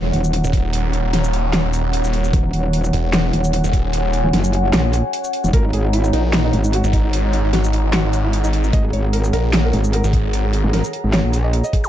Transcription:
Already playing: detuned saw bass E1, ambient pad C#5 F#5 A#5
0.13 wobble bass D#1, closed hi-hat
0.24 shaker
0.33 closed hi-hat
0.44 detuned saw bass D#1, shaker
0.53 kick, closed hi-hat
0.73 closed hi-hat
0.93 closed hi-hat
1.04 detuned saw bass D#1
1.13 snare, closed hi-hat
1.24 shaker
1.33 closed hi-hat
1.53 snare, clap, closed hi-hat
1.64 detuned saw bass D#1
1.73 closed hi-hat, shaker
1.93 closed hi-hat
2.04 detuned saw bass D#1, shaker
2.13 closed hi-hat
2.24 shaker
2.33 wobble bass D#1, kick, closed hi-hat
2.53 wobble bass D#1, closed hi-hat
2.73 closed hi-hat
2.84 ambient pad G#5, shaker
2.93 detuned saw bass E1, closed hi-hat
3.13 snare, clap, closed hi-hat
3.33 wobble bass D#1, closed hi-hat
3.44 shaker
3.53 closed hi-hat
3.64 detuned saw bass D#1, shaker
3.73 kick, closed hi-hat
3.93 closed hi-hat
4.13 closed hi-hat
4.24 wobble bass D#1
4.33 wobble bass F#1, snare, closed hi-hat
4.44 shaker
4.53 closed hi-hat
4.73 wobble bass A#1, snare, clap, closed hi-hat
4.93 closed hi-hat, shaker
5.13 closed hi-hat
5.24 shaker
5.33 closed hi-hat
5.44 wobble bass E1, shaker
5.53 wobble bass G#1, felt piano A#4, kick, closed hi-hat
5.64 felt piano D#4
5.73 wobble bass G#1, felt piano G#4, closed hi-hat
5.84 felt piano D#4
5.93 felt piano E4, closed hi-hat
6.04 felt piano D#4, shaker
6.13 detuned saw bass A#1, felt piano D#4, closed hi-hat
6.24 felt piano D#4, ambient pad A#5
6.33 felt piano D#4, snare, clap, closed hi-hat
6.44 felt piano D#4
6.53 wobble bass G#1, felt piano D#4, closed hi-hat
6.64 felt piano D#4, shaker
6.73 felt piano F#4, closed hi-hat
6.84 detuned saw bass G#1, felt piano D#4, shaker
6.93 felt piano D#4, kick, closed hi-hat
7.04 felt piano D#4
7.13 closed hi-hat
7.24 felt piano D#4
7.33 felt piano D#4, closed hi-hat
7.44 detuned saw bass G#1, felt piano D#4
7.53 felt piano F#4, snare, closed hi-hat
7.64 felt piano D#4, shaker
7.73 felt piano D#4, closed hi-hat
7.84 felt piano D#4
7.93 felt piano F#4, snare, clap, closed hi-hat
8.04 detuned saw bass G#1, felt piano D#4
8.13 felt piano D#4, closed hi-hat, shaker
8.24 felt piano E4
8.33 felt piano D#4, closed hi-hat
8.44 detuned saw bass G#1, felt piano D#4, shaker
8.53 felt piano D#4, closed hi-hat
8.64 felt piano D#4, shaker
8.73 wobble bass G#1, felt piano D#5, kick, closed hi-hat
8.84 felt piano G#4
8.93 wobble bass G#1, felt piano C#5, closed hi-hat
9.04 felt piano G#4
9.13 felt piano A#4, closed hi-hat
9.24 felt piano G#4, shaker
9.33 detuned saw bass A#1, felt piano A#4, closed hi-hat
9.44 felt piano G#4
9.53 felt piano G#4, snare, clap, closed hi-hat
9.64 felt piano A#4
9.73 wobble bass G#1, felt piano G#4, closed hi-hat
9.84 felt piano G#4, shaker
9.93 felt piano A#4, closed hi-hat
10.04 detuned saw bass G#1, felt piano G#4, shaker
10.13 felt piano G#4, kick, closed hi-hat
10.24 felt piano G#4
10.33 closed hi-hat
10.44 felt piano G#4
10.53 felt piano G#4, closed hi-hat
10.64 wobble bass G#1, felt piano G#4
10.73 felt piano A#4, snare, closed hi-hat
10.84 felt piano G#4, shaker
10.93 felt piano G#4, closed hi-hat
11.04 wobble bass G#1, felt piano G#4
11.13 felt piano C#5, snare, clap, closed hi-hat
11.24 wobble bass A#1, felt piano G#4
11.33 felt piano G#4, closed hi-hat, shaker
11.44 felt piano D#5
11.53 felt piano G#4, closed hi-hat
11.64 felt piano D#5, shaker
11.73 felt piano G#4, kick, closed hi-hat
11.84 felt piano G#4, zap, shaker

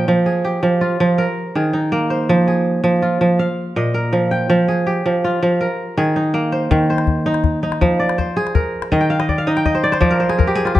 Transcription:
Already playing: kora A#2 F4 A#4 D#5 G5
0.08 kora F3
0.26 kora G#4
0.45 kora G4
0.63 kora F3
0.81 kora F4
1.00 kora F3
1.18 kora A#4
1.55 kora D#3 G#4
1.73 kora D#4
1.92 kora A#3
2.10 kora C5
2.29 kora F3
2.48 kora G#4
2.84 kora F3
3.02 kora F4
3.21 kora F3
3.39 kora F5
3.76 kora A#2 D#5
3.94 kora A#4
4.13 kora F3
4.31 kora G5
4.50 kora F3
4.68 kora G#4
4.87 kora G4
5.06 kora F3
5.24 kora F4
5.43 kora F3
5.61 kora A#4
5.97 kora D#3 G#4
6.16 kora D#4
6.34 kora A#3
6.52 kora C5
6.71 kora D#3, calabash thump
6.90 kora C5
6.98 calabash click
7.07 calabash thump
7.26 kora D#4
7.34 calabash click
7.44 calabash thump, calabash click
7.63 kora D#4, calabash click
7.72 calabash click
7.81 kora F3, calabash thump
8.00 kora D5
8.09 calabash click
8.18 kora C5, calabash thump
8.37 kora G#4
8.47 calabash click
8.55 kora A#4, calabash thump
8.82 calabash click
8.92 kora D#3 D#5, calabash thump
9.01 kora G5
9.10 kora F5
9.20 kora D#5, calabash click
9.29 kora D5, calabash thump
9.38 kora F5
9.47 kora D#4 D#5
9.57 kora G5, calabash click
9.65 kora D#5, calabash thump, calabash click
9.75 kora C5
9.84 kora D5, calabash click
9.92 kora C5, calabash click
10.01 kora F3 D5, calabash thump
10.10 kora A#4
10.20 kora C5
10.29 kora G#4, calabash click
10.38 kora A#4, calabash thump
10.47 kora G4
10.55 kora G#4
10.65 kora F4, calabash click
10.75 kora G4, calabash thump

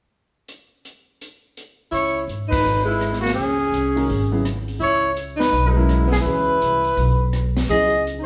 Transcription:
0.48 closed hi-hat
0.85 closed hi-hat
1.21 closed hi-hat
1.57 closed hi-hat
1.92 upright bass C#2, tenor saxophone E4, trumpet C#5, open hi-hat
2.28 upright bass G#2, closed hi-hat
2.48 tenor saxophone D#4, trumpet B4, kick, ride
2.63 upright bass G#1
2.84 tenor saxophone G#3, trumpet E4
3.01 cross-stick, closed hi-hat
3.13 snare
3.21 tenor saxophone A#3, trumpet F#4, open hi-hat
3.26 snare
3.34 upright bass C#2, tenor saxophone C#4, trumpet G#4, open hi-hat
3.72 upright bass C2, closed hi-hat
3.96 grand piano D#3 G#3 C#4 F#4 A#4, open hi-hat
4.09 upright bass G#1, open hi-hat
4.31 grand piano C#3 F#3 B3 E4 G#4
4.45 cross-stick, closed hi-hat
4.68 open hi-hat
4.80 upright bass C#2, tenor saxophone E4, trumpet C#5, open hi-hat
5.17 closed hi-hat
5.37 tenor saxophone D#4, trumpet B4, snare, open hi-hat
5.52 upright bass B1, open hi-hat
5.66 tenor saxophone F#3, trumpet D#4
5.72 grand piano C#3, tenor saxophone G#3
5.76 grand piano F#3 B3 E4 A#4, trumpet E4
5.89 cross-stick, closed hi-hat
6.07 tenor saxophone B3
6.12 trumpet G#4, snare, open hi-hat
6.21 upright bass C#2, grand piano E3 G#3 C#4 F#4, tenor saxophone E4, trumpet B4
6.26 grand piano B4, open hi-hat
6.62 upright bass C2, closed hi-hat
6.84 open hi-hat
6.97 upright bass B1, open hi-hat
7.33 cross-stick, closed hi-hat
7.57 snare, open hi-hat
7.69 upright bass C#2, grand piano C#3 F#3 B3 E4 G#4, tenor saxophone G#4, trumpet D#5, open hi-hat
8.07 closed hi-hat
8.19 tenor saxophone D#4

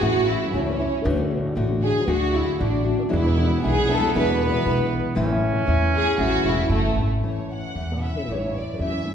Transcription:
0.01 upright bass A1, nylon-string guitar A2 E3 A3 C#4 E4, violin section F#4
0.28 violin section E4
0.54 upright bass C#2, nylon-string guitar E3 A3 C#4 E4, violin section C#4
0.60 violin section D4
0.68 violin section C#4
0.80 nylon-string guitar A3 C#4 E4
1.04 upright bass D2, nylon-string guitar D3 A3 D4 F#4
1.55 upright bass A1, nylon-string guitar D3 A3 D4 F#4
1.82 nylon-string guitar A3 D4 F#4, violin section G#4
2.07 upright bass D2, nylon-string guitar D3 A3 D4 F#4, violin section F#4
2.35 violin section E4
2.59 upright bass A1, nylon-string guitar D3 A3 D4 F#4, violin section D4
2.84 nylon-string guitar A3 D4 F#4
3.09 nylon-string guitar E2 B2 E3 G#3 D4 E4, violin section E4
3.13 upright bass E2, trumpet B3
3.62 upright bass B1, nylon-string guitar E3 G#3 D4 E4, violin section G#4
3.89 nylon-string guitar E3 G#3 D4 E4, violin section A4
4.14 nylon-string guitar E2 B2 E3 G#3 D4 E4, upright bass E2, violin section B4
4.43 violin section B4
4.64 upright bass B1, nylon-string guitar E3 G#3 D4 E4
5.15 upright bass A1, nylon-string guitar A2 E3 A3 C#4 E4, trumpet C#4
5.67 upright bass E2, nylon-string guitar E3 A3 C#4 E4
5.93 nylon-string guitar A3 C#4 E4, violin section G#4
6.18 upright bass A1, nylon-string guitar A2 E3 A3 C#4 E4, violin section F#4
6.44 upright bass E1, violin section E4
6.69 upright bass F#1, nylon-string guitar E3 A3 C#4 E4, violin section A3
6.96 upright bass G#1, nylon-string guitar A3 C#4 E4
7.20 upright bass A1, nylon-string guitar A2 E3 A3 C#4 E4
7.27 violin section C#5
7.54 violin section F#5
7.75 upright bass E2, nylon-string guitar E3 A3 C#4 E4
8.01 nylon-string guitar A3 C#4 E4, violin section E5
8.28 upright bass A1, nylon-string guitar A2 E3 A3 C#4 E4, violin section C#5
8.57 violin section D5
8.79 upright bass E2, nylon-string guitar E3 A3 C#4 E4, violin section E5
9.06 nylon-string guitar A3 C#4 E4

